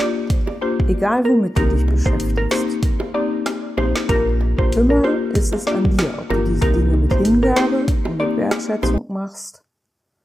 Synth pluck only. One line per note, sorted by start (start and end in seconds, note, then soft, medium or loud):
0.62 0.73 C5 medium
1.25 1.36 A#4 medium
1.57 1.76 A#4 medium
2.06 2.14 C5 medium
2.37 2.46 A#4 medium
2.51 2.62 C5 medium
3.15 3.25 D5 medium
3.78 3.89 C5 medium
4.09 4.29 A#4 loud
4.59 4.67 C5 medium
4.90 4.99 A#4 medium
5.04 5.15 C5 medium
5.67 5.78 D5 medium
6.30 6.41 A#4 medium
6.62 6.81 A#4 medium
7.11 7.20 C5 medium
7.43 7.51 A#4 medium
7.57 7.68 C5 medium
8.20 8.31 D5 medium
8.83 8.94 C5 medium